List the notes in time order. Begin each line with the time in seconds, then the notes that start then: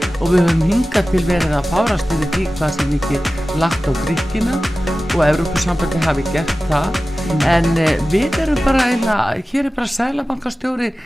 Already playing: C#4 A4 F#5
0.02 F#3, kick, clap, closed hi-hat, ride
0.15 F#1, cross-stick, closed hi-hat
0.26 F#1 F#3, open hi-hat
0.38 F#3, cross-stick, closed hi-hat
0.49 kick, clap, closed hi-hat, ride
0.61 F#1 F#3, closed hi-hat
0.72 F#1 F#3, open hi-hat
0.84 closed hi-hat
0.95 F#3, kick, clap, closed hi-hat, ride
1.07 F#1 F#3, closed hi-hat
1.18 F#1, cross-stick, open hi-hat
1.30 F#1 F#3, closed hi-hat
1.41 F#3, kick, clap, closed hi-hat, ride
1.53 F#1, closed hi-hat
1.64 F#1 F#3, open hi-hat
1.76 F#3, closed hi-hat
1.87 F#3, kick, clap, closed hi-hat, ride
1.99 F#1 F#3, cross-stick, open hi-hat
2.10 F#1 F#3 A3 C#4 F#4, open hi-hat
2.22 cross-stick, closed hi-hat
2.33 F#3, kick, clap, closed hi-hat, ride
2.45 F#1 F#3, closed hi-hat
2.56 F#1, open hi-hat
2.68 F#3, closed hi-hat
2.79 F#3, kick, clap, closed hi-hat, ride
2.91 F#1, closed hi-hat
3.02 F#1 F#3 A3 C#4 F#4, cross-stick, open hi-hat
3.15 F#1 F#3, closed hi-hat
3.26 kick, clap, closed hi-hat, ride
3.38 F#1 F#3, closed hi-hat
3.49 F#1 F#3, open hi-hat
3.61 closed hi-hat
3.72 F#3, kick, clap, closed hi-hat, ride
3.84 F#1 F#3, cross-stick, closed hi-hat
3.95 F#1 A3 C#4 F#4, open hi-hat
4.07 F#3, cross-stick, closed hi-hat
4.18 F#3, kick, clap, closed hi-hat, ride
4.30 F#1, closed hi-hat
4.41 F#1 F#3, open hi-hat
4.53 F#3, closed hi-hat
4.64 kick, clap, closed hi-hat, ride
4.76 F#1 F#3, closed hi-hat
4.87 F#1 F#3 A3 C#4 F#4, cross-stick, open hi-hat
4.99 F#1, closed hi-hat
5.10 F#3, kick, clap, closed hi-hat, ride
5.22 F#1 F#3, closed hi-hat
5.33 F#1, open hi-hat
5.45 F#3, closed hi-hat
5.56 F#3, kick, clap, closed hi-hat, ride
5.68 F#1, cross-stick, open hi-hat
5.79 F#1 F#3 A3 C#4 F#4, open hi-hat
5.91 F#3, cross-stick, closed hi-hat
6.02 kick, clap, closed hi-hat, ride
6.15 F#1 F#3, closed hi-hat
6.25 F#1 F#3, open hi-hat
6.38 closed hi-hat
6.49 F#3, kick, clap, closed hi-hat, ride
6.61 F#1 F#3, closed hi-hat
6.72 F#1, cross-stick, open hi-hat
6.84 F#1 F#3, closed hi-hat
6.95 F#3, kick, clap, closed hi-hat, ride
7.07 F#1, closed hi-hat
7.18 F#1 F#3, open hi-hat
7.30 F#3, closed hi-hat
7.41 kick, clap, closed hi-hat, ride
7.53 F#1 F#3, cross-stick, open hi-hat
7.64 F#1 F#3 A3 C#4 F#4, open hi-hat
7.76 cross-stick, closed hi-hat
7.87 F#3, kick, clap, closed hi-hat, ride
7.99 F#1 F#3, closed hi-hat
8.10 F#1, open hi-hat
8.22 F#3, closed hi-hat
8.33 F#3, kick, clap, closed hi-hat, ride
8.45 F#1, closed hi-hat
8.56 F#1 F#3 A3 C#4 F#4, kick, cross-stick, open hi-hat
8.68 F#1 F#3, closed hi-hat
8.79 clap, closed hi-hat, ride
8.91 F#3, closed hi-hat
9.02 F#3, open hi-hat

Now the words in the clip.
og við höfum hingað til verið að fárast yfir því hvað sem ekki lagt á Gríkina og Evrópussambandi hafi gert það mm. en uh, við erum bara eila, hér er bara sælabankastjóri